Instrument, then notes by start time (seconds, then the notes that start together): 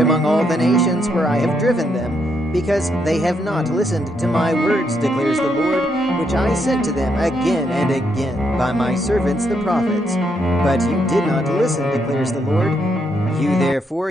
cello
0.07 D#3
0.25 G#3
0.42 F3
0.58 B2
0.74 F3
0.93 G#3
1.10 F#3
1.28 A#2
1.47 D3
1.66 A#3
1.85 F#3
2.02 D#2
2.74 F2
2.92 F3
3.10 G#3
3.27 F#3
3.46 D#3
3.64 B2
3.83 G#2
4.00 F2
4.17 A#2
4.35 F3
4.54 D#4
4.70 C4
4.87 A#2
5.04 C4
5.21 D#4
5.38 C#4
5.55 D#4
5.73 C#4
5.91 C4
6.09 F3
6.27 C#2
6.47 F3
6.64 C4
6.81 G#3
6.97 C#2
7.15 G#3
7.32 C4
7.49 A#3
7.66 F3
7.82 C3
8.00 G#2
8.17 F2
8.34 C#2
8.53 F3
8.71 A#3
8.87 F#3
9.04 C#2
9.20 F#3
9.36 A#3
9.54 G#3
9.69 A#3
9.87 G#3
10.05 F#3
10.21 F3
10.39 F2
10.59 F3
10.76 A#3
10.93 F#3
11.08 F3
11.25 D#3
11.43 C#3
11.60 D#3
11.77 C#3
11.95 A#2
12.11 C3
12.28 A#2
12.44 G#2
12.61 D#3
12.78 F#3
12.96 D#3
13.11 G#2
13.28 D#3
13.44 F#3
13.61 F3